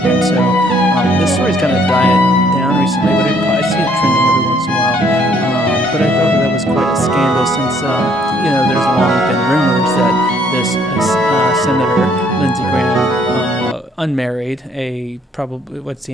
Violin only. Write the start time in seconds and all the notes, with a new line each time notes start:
0.05 D#5
0.21 F#5
0.38 B5
0.71 G#5
0.97 F#5
1.06 D#5
1.30 C#5
1.36 D#5
1.61 E5
1.69 F#5
1.88 B5
2.69 A5
2.93 G#5
3.03 E5
3.28 D#5
3.34 E5
3.62 F#5
3.71 G#5
3.87 C6
4.68 G#5
4.94 F#5
5.02 E5
5.19 G#5
5.33 F#5
5.42 E5
5.67 D#5
5.84 F#5
6.00 E5
6.98 F#5
7.99 G#5
8.98 F#5
9.32 A#5
9.95 B5
10.29 C#6
10.96 B5
11.88 B5
11.97 A5
12.30 G#5
12.96 F#5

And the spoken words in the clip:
And so um, this story's kind of died down recently, but I, I see it trending every once in a while. Um, but I thought that was quite a scandal since, um, you know, there's long been rumors that this uh, uh, Senator Lindsey Graham, uh, unmarried, a probably, what's he